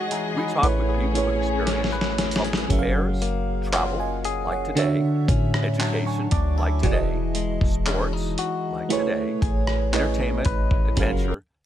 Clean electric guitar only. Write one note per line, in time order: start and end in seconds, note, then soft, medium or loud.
0.00 0.73 E3 medium
0.00 0.11 G#3 medium
0.00 0.36 D#4 medium
0.00 0.73 F#4 medium
0.11 0.63 G#3 medium
0.37 0.73 D#4 medium
0.63 2.70 A3 medium
0.63 1.91 B4 medium
0.89 1.41 G#4 medium
1.15 1.66 C#4 medium
1.41 2.44 G#4 medium
1.67 2.18 C#4 medium
1.92 2.80 B4 medium
2.19 3.21 C#4 medium
2.44 2.80 G#4 medium
2.70 5.80 F#3 medium
3.22 4.87 A#3 medium
3.73 4.87 F4 medium
4.25 4.87 G#4 medium
4.77 6.83 D3 medium
5.28 6.94 C#4 medium
5.80 6.94 F#3 medium
6.32 6.58 D4 medium
6.58 6.94 E4 medium
6.83 9.01 E3 medium
7.35 8.90 G#3 medium
7.87 8.13 C#4 medium
8.13 9.01 D#4 medium
8.39 9.01 F#4 medium
8.90 10.97 A3 medium
9.42 11.08 G#4 medium
9.94 11.34 C#4 medium
10.46 11.08 B4 medium
10.97 11.34 F#3 medium